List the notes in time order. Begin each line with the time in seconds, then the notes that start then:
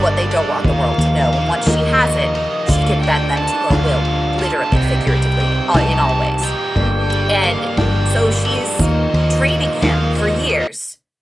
Already playing: G1 G2 D3 G3 A#3 D4 A4 D5
0.29 G3 A#3 D4 A4, ride
0.64 D#2 D#3 F3 A#3 D#4 F4 A#4 D#5 F5, kick, ride
0.98 D#2 F3, ride
1.32 F3 A#3 D#4 A#4, ride
1.66 D#2 D#3 F3 A#3 D#4 A#4 D#5, snare, ride
2.01 F3, ride
2.34 A#3 D#4 A#4, ride
2.68 D2 D3 F3 D4 F4 A4 D5 F5, kick, ride
3.01 D3 G5, ride
3.36 F3 D4 F4 A4 A5, ride
3.70 D2 D3 F3 D4 F4 A4 F5, kick, snare, ride
4.04 D3, ride
4.38 D4 F4 A4 A5, ride
4.72 C2 C3 G3 C4 D#4 G4 C5 D#5 G5, kick, crash
5.07 C2 G3 G5, ride
5.40 G3 C4 D#4 G4, ride
5.74 C2 C3 G3 C4 D#4 G4 A5, snare, ride
6.08 G3, ride
6.41 C4 D#4 G4 G5, ride
6.75 G1 G2 D3 G3 A#3 D4 A4 D5 G5, kick, ride
7.10 G3, ride
7.43 G3 A#3 D4 A4 F5, ride
7.77 G1 G2 D3 G3 A#3 D4 A4 G5, kick, snare, ride
8.11 G3, ride
8.45 G3 A#3 D4 A4, ride
8.79 D#2 D#3 F3 A#3 F4 A#4 D#5 F5, kick, ride
9.14 D#2 F3, ride
9.46 F3 A#3 F4 A#4, ride
9.81 D#2 D#3 F3 A#3 D#4 F4 A#4 F5, snare, ride
10.15 F3 D#5, ride
10.49 A#3 D#4 F4 A#4 D#5, ride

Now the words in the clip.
what they don't want the world to know. And once she has it, she can bend them to her will, literally, figuratively, uh, in all ways. And so she's training him for years